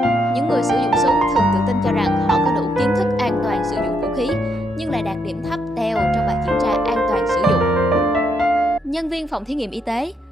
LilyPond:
\new Staff \with { instrumentName = "Grand piano" } { \time 3/4 \key d \minor \tempo 4 = 125 << { f''4. g''8 \tuplet 3/2 { a''8 bes''8 c'''8 } | bes''4. g''8 \tuplet 3/2 { a''8 bes''16 r8. } | b'4. gis''8 e''8 d''8 | cis''2 r4 |
f''4 c''8 d''16 bes'16 \tuplet 3/2 { c''8 bes'8 c''8 } | \tuplet 3/2 { d''8 bes'8 c''8 } d''8 e''8 f''4 | } \\ { bes,4 <f d' bes'>4 <f d' bes'>4 | g,4 <e d' bes'>4 <e d' bes'>4 | gis,4 <eis d' gis'>4 <eis d' gis'>4 | a,4 <e e'>4 <e e'>4 |
d,4 <a d' f'>2 | f,4 <a d' f'>2 | } >> }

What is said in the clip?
Những người sử dụng súng thường tự tin cho rằng họ có đủ kiến thức an toàn sử dụng vũ khí, nhưng lại đạt điểm thấp tèo trong bài kiểm tra an toàn sử dụng. Nhân viên phòng thí nghiệm y tế,